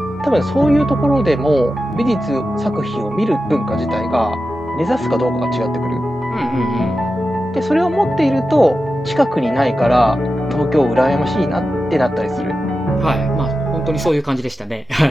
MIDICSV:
0, 0, Header, 1, 2, 480
1, 0, Start_track
1, 0, Key_signature, 3, "minor"
1, 0, Tempo, 778210
1, 360, Time_signature, 4, 2, 24, 8
1, 3238, Tempo, 761421
1, 7558, Tempo, 778210
1, 8782, End_track
2, 0, Start_track
2, 0, Title_t, "Grand piano"
2, 0, Program_c, 0, 0
2, 0, Control_c, 0, 64, 127
2, 0, Note_on_c, 0, 42, 37
2, 0, Note_on_c, 0, 69, 43
2, 0, Note_on_c, 0, 78, 38
2, 0, Note_on_c, 0, 81, 37
2, 0, Note_on_c, 0, 86, 38
2, 68, Note_off_c, 0, 69, 0
2, 122, Note_off_c, 0, 81, 0
2, 122, Note_on_c, 0, 81, 46
2, 191, Note_off_c, 0, 86, 0
2, 206, Note_off_c, 0, 42, 0
2, 206, Note_on_c, 0, 42, 39
2, 256, Note_on_c, 0, 86, 39
2, 314, Note_off_c, 0, 81, 0
2, 364, Note_off_c, 0, 42, 0
2, 368, Note_off_c, 0, 86, 0
2, 370, Note_on_c, 0, 76, 41
2, 371, Control_c, 0, 64, 0
2, 374, Note_on_c, 0, 37, 45
2, 376, Note_off_c, 0, 78, 0
2, 480, Control_c, 0, 64, 127
2, 490, Note_on_c, 0, 85, 51
2, 559, Note_off_c, 0, 76, 0
2, 601, Note_on_c, 0, 68, 35
2, 680, Note_off_c, 0, 85, 0
2, 720, Note_on_c, 0, 85, 44
2, 796, Note_off_c, 0, 68, 0
2, 844, Note_on_c, 0, 68, 36
2, 917, Note_off_c, 0, 85, 0
2, 966, Note_on_c, 0, 85, 38
2, 1040, Note_off_c, 0, 68, 0
2, 1089, Note_on_c, 0, 80, 43
2, 1160, Note_off_c, 0, 85, 0
2, 1169, Note_on_c, 0, 44, 32
2, 1212, Note_on_c, 0, 85, 38
2, 1281, Note_off_c, 0, 80, 0
2, 1311, Note_off_c, 0, 37, 0
2, 1326, Note_on_c, 0, 76, 43
2, 1402, Note_off_c, 0, 85, 0
2, 1424, Note_off_c, 0, 44, 0
2, 1442, Note_on_c, 0, 85, 38
2, 1489, Note_on_c, 0, 44, 38
2, 1518, Note_off_c, 0, 76, 0
2, 1566, Note_on_c, 0, 68, 38
2, 1636, Note_off_c, 0, 85, 0
2, 1688, Note_on_c, 0, 85, 39
2, 1743, Note_off_c, 0, 44, 0
2, 1758, Note_off_c, 0, 68, 0
2, 1805, Note_on_c, 0, 68, 44
2, 1878, Note_off_c, 0, 85, 0
2, 1920, Note_on_c, 0, 85, 38
2, 1997, Note_off_c, 0, 68, 0
2, 2042, Note_on_c, 0, 80, 47
2, 2114, Note_off_c, 0, 85, 0
2, 2127, Note_on_c, 0, 44, 37
2, 2169, Note_on_c, 0, 85, 43
2, 2234, Note_off_c, 0, 80, 0
2, 2284, Note_on_c, 0, 40, 48
2, 2284, Note_on_c, 0, 76, 38
2, 2285, Note_off_c, 0, 44, 0
2, 2286, Note_off_c, 0, 85, 0
2, 2295, Control_c, 0, 64, 0
2, 2393, Control_c, 0, 64, 127
2, 2397, Note_on_c, 0, 83, 50
2, 2475, Note_off_c, 0, 76, 0
2, 2530, Note_on_c, 0, 68, 39
2, 2591, Note_off_c, 0, 83, 0
2, 2643, Note_on_c, 0, 83, 39
2, 2718, Note_off_c, 0, 68, 0
2, 2765, Note_on_c, 0, 68, 40
2, 2834, Note_off_c, 0, 83, 0
2, 2885, Note_on_c, 0, 83, 41
2, 2955, Note_off_c, 0, 68, 0
2, 3004, Note_on_c, 0, 80, 40
2, 3074, Note_off_c, 0, 83, 0
2, 3082, Note_on_c, 0, 47, 42
2, 3105, Note_on_c, 0, 83, 44
2, 3193, Note_off_c, 0, 80, 0
2, 3214, Note_off_c, 0, 40, 0
2, 3228, Note_on_c, 0, 76, 42
2, 3304, Note_off_c, 0, 83, 0
2, 3337, Note_off_c, 0, 47, 0
2, 3355, Note_on_c, 0, 83, 43
2, 3401, Note_on_c, 0, 47, 43
2, 3427, Note_off_c, 0, 76, 0
2, 3484, Note_on_c, 0, 68, 42
2, 3551, Note_off_c, 0, 83, 0
2, 3601, Note_on_c, 0, 83, 43
2, 3658, Note_off_c, 0, 47, 0
2, 3676, Note_off_c, 0, 68, 0
2, 3727, Note_on_c, 0, 68, 45
2, 3795, Note_off_c, 0, 83, 0
2, 3849, Note_on_c, 0, 83, 46
2, 3918, Note_off_c, 0, 68, 0
2, 3971, Note_on_c, 0, 80, 50
2, 4039, Note_off_c, 0, 83, 0
2, 4050, Note_on_c, 0, 47, 43
2, 4087, Note_on_c, 0, 83, 43
2, 4160, Note_off_c, 0, 80, 0
2, 4205, Note_off_c, 0, 83, 0
2, 4207, Note_off_c, 0, 47, 0
2, 4211, Note_on_c, 0, 42, 45
2, 4211, Note_on_c, 0, 76, 42
2, 4213, Control_c, 0, 64, 0
2, 4327, Note_on_c, 0, 81, 56
2, 4328, Control_c, 0, 64, 127
2, 4399, Note_off_c, 0, 76, 0
2, 4443, Note_on_c, 0, 69, 37
2, 4517, Note_off_c, 0, 81, 0
2, 4556, Note_on_c, 0, 81, 43
2, 4636, Note_off_c, 0, 69, 0
2, 4680, Note_on_c, 0, 69, 43
2, 4754, Note_off_c, 0, 81, 0
2, 4803, Note_on_c, 0, 81, 47
2, 4876, Note_off_c, 0, 69, 0
2, 4923, Note_on_c, 0, 76, 50
2, 4998, Note_off_c, 0, 81, 0
2, 5000, Note_on_c, 0, 49, 40
2, 5041, Note_on_c, 0, 81, 46
2, 5117, Note_off_c, 0, 76, 0
2, 5145, Note_off_c, 0, 42, 0
2, 5157, Note_on_c, 0, 76, 42
2, 5236, Note_off_c, 0, 81, 0
2, 5259, Note_off_c, 0, 49, 0
2, 5278, Note_on_c, 0, 81, 46
2, 5325, Note_on_c, 0, 49, 40
2, 5353, Note_off_c, 0, 76, 0
2, 5392, Note_on_c, 0, 69, 42
2, 5473, Note_off_c, 0, 81, 0
2, 5516, Note_on_c, 0, 81, 41
2, 5580, Note_off_c, 0, 49, 0
2, 5589, Note_off_c, 0, 69, 0
2, 5636, Note_on_c, 0, 69, 48
2, 5711, Note_off_c, 0, 81, 0
2, 5761, Note_on_c, 0, 81, 47
2, 5831, Note_off_c, 0, 69, 0
2, 5883, Note_on_c, 0, 76, 55
2, 5954, Note_off_c, 0, 81, 0
2, 5965, Note_on_c, 0, 49, 46
2, 6012, Note_on_c, 0, 81, 44
2, 6074, Note_off_c, 0, 76, 0
2, 6114, Note_on_c, 0, 35, 52
2, 6117, Note_on_c, 0, 74, 50
2, 6123, Note_off_c, 0, 49, 0
2, 6126, Note_off_c, 0, 81, 0
2, 6134, Control_c, 0, 64, 0
2, 6228, Control_c, 0, 64, 127
2, 6236, Note_on_c, 0, 78, 46
2, 6274, Note_on_c, 0, 62, 39
2, 6310, Note_off_c, 0, 74, 0
2, 6348, Note_on_c, 0, 69, 44
2, 6429, Note_off_c, 0, 78, 0
2, 6471, Note_on_c, 0, 78, 44
2, 6532, Note_off_c, 0, 62, 0
2, 6546, Note_off_c, 0, 69, 0
2, 6586, Note_on_c, 0, 69, 45
2, 6669, Note_off_c, 0, 78, 0
2, 6710, Note_on_c, 0, 78, 46
2, 6760, Note_on_c, 0, 62, 45
2, 6788, Note_off_c, 0, 69, 0
2, 6838, Note_on_c, 0, 81, 64
2, 6911, Note_off_c, 0, 78, 0
2, 6922, Note_on_c, 0, 42, 43
2, 6964, Note_on_c, 0, 78, 49
2, 7021, Note_off_c, 0, 62, 0
2, 7035, Note_off_c, 0, 81, 0
2, 7057, Note_off_c, 0, 35, 0
2, 7083, Note_on_c, 0, 62, 44
2, 7083, Note_on_c, 0, 74, 50
2, 7156, Note_off_c, 0, 78, 0
2, 7179, Note_off_c, 0, 42, 0
2, 7210, Note_on_c, 0, 78, 44
2, 7247, Note_on_c, 0, 42, 44
2, 7274, Note_off_c, 0, 74, 0
2, 7320, Note_on_c, 0, 69, 43
2, 7336, Note_off_c, 0, 62, 0
2, 7395, Note_off_c, 0, 78, 0
2, 7444, Note_on_c, 0, 78, 41
2, 7497, Note_off_c, 0, 42, 0
2, 7510, Note_off_c, 0, 69, 0
2, 7566, Note_on_c, 0, 69, 50
2, 7631, Note_off_c, 0, 78, 0
2, 7686, Note_on_c, 0, 78, 44
2, 7727, Note_on_c, 0, 62, 47
2, 7752, Note_off_c, 0, 69, 0
2, 7803, Note_on_c, 0, 81, 51
2, 7873, Note_off_c, 0, 78, 0
2, 7886, Note_on_c, 0, 42, 44
2, 7918, Note_on_c, 0, 78, 45
2, 7978, Note_off_c, 0, 62, 0
2, 7993, Note_off_c, 0, 81, 0
2, 8029, Note_on_c, 0, 37, 48
2, 8032, Note_on_c, 0, 73, 46
2, 8038, Note_off_c, 0, 78, 0
2, 8042, Note_off_c, 0, 42, 0
2, 8048, Control_c, 0, 64, 0
2, 8145, Control_c, 0, 64, 127
2, 8155, Note_on_c, 0, 76, 42
2, 8229, Note_off_c, 0, 73, 0
2, 8283, Note_on_c, 0, 68, 39
2, 8351, Note_off_c, 0, 76, 0
2, 8398, Note_on_c, 0, 76, 46
2, 8474, Note_off_c, 0, 68, 0
2, 8516, Note_on_c, 0, 68, 40
2, 8590, Note_off_c, 0, 76, 0
2, 8633, Note_on_c, 0, 76, 44
2, 8709, Note_off_c, 0, 68, 0
2, 8756, Note_on_c, 0, 80, 56
2, 8782, Note_off_c, 0, 37, 0
2, 8782, Note_off_c, 0, 76, 0
2, 8782, Note_off_c, 0, 80, 0
2, 8782, End_track
0, 0, End_of_file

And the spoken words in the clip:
多分そういうところでも美術作品を見る文化自体が根ざすかどうかが違ってくる。うんうんうん。でそれを持っていると近くにないから東京羨ましいなってなったりする。はい。まあ、本当にそういう感じでしたね。